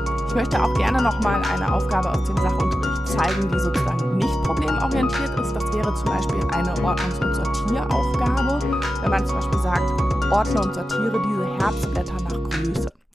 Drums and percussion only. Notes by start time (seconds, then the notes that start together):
0.06 closed hi-hat
0.18 closed hi-hat
0.30 closed hi-hat
0.52 kick, closed hi-hat
0.65 closed hi-hat
0.75 kick, closed hi-hat
0.87 kick, closed hi-hat
0.99 closed hi-hat
1.11 closed hi-hat
1.22 closed hi-hat
1.45 clap, closed hi-hat
1.57 closed hi-hat
1.68 kick
1.80 closed hi-hat
1.91 closed hi-hat
2.03 closed hi-hat
2.14 kick, closed hi-hat
2.37 kick, closed hi-hat
2.49 closed hi-hat
2.60 kick, closed hi-hat
2.72 kick, closed hi-hat
2.83 closed hi-hat
2.96 closed hi-hat
3.06 closed hi-hat, open hi-hat
3.12 closed hi-hat
3.19 closed hi-hat
3.24 closed hi-hat
3.29 clap, closed hi-hat
3.42 closed hi-hat
3.53 kick
3.65 closed hi-hat
3.76 kick, clap, closed hi-hat
3.88 closed hi-hat
3.99 closed hi-hat
4.22 kick, closed hi-hat
4.34 closed hi-hat
4.45 kick, closed hi-hat
4.57 kick, closed hi-hat
4.68 closed hi-hat
4.80 closed hi-hat
4.91 closed hi-hat
5.14 clap, closed hi-hat
5.26 closed hi-hat
5.37 kick
5.49 closed hi-hat
5.60 closed hi-hat
5.72 closed hi-hat
5.83 kick, closed hi-hat
6.06 kick, closed hi-hat
6.19 closed hi-hat
6.29 kick, closed hi-hat
6.41 kick, closed hi-hat
6.52 closed hi-hat
6.65 closed hi-hat
6.76 closed hi-hat
6.99 clap, closed hi-hat
7.11 closed hi-hat
7.22 kick
7.34 closed hi-hat
7.45 closed hi-hat
7.57 closed hi-hat
7.68 closed hi-hat
7.91 kick, closed hi-hat
8.03 closed hi-hat
8.14 kick, closed hi-hat
8.26 kick, closed hi-hat
8.37 closed hi-hat
8.50 closed hi-hat
8.61 closed hi-hat
8.83 clap, closed hi-hat
8.95 closed hi-hat
9.06 kick
9.19 closed hi-hat
9.29 closed hi-hat
9.41 closed hi-hat
9.53 kick, closed hi-hat
9.76 kick, closed hi-hat
9.88 closed hi-hat
9.98 kick, closed hi-hat
10.11 kick, closed hi-hat
10.22 closed hi-hat
10.34 closed hi-hat
10.45 closed hi-hat, open hi-hat
10.51 closed hi-hat
10.57 closed hi-hat
10.63 closed hi-hat
11.60 kick, closed hi-hat, crash
11.73 closed hi-hat
11.83 kick, closed hi-hat
11.95 kick, closed hi-hat
12.06 closed hi-hat
12.19 closed hi-hat
12.30 closed hi-hat
12.52 clap, closed hi-hat
12.65 closed hi-hat
12.76 kick
12.88 closed hi-hat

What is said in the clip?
Ich möchte auch gerne nochmal eine Aufgabe aus dem Sachunterricht zeigen, die sozusagen nicht problemorientiert ist. Das wäre zum Beispiel eine Ordnungs- und Sortieraufgabe, wenn man zum Beispiel sagt, ordne und sortiere diese Herbstblätter nach Größe.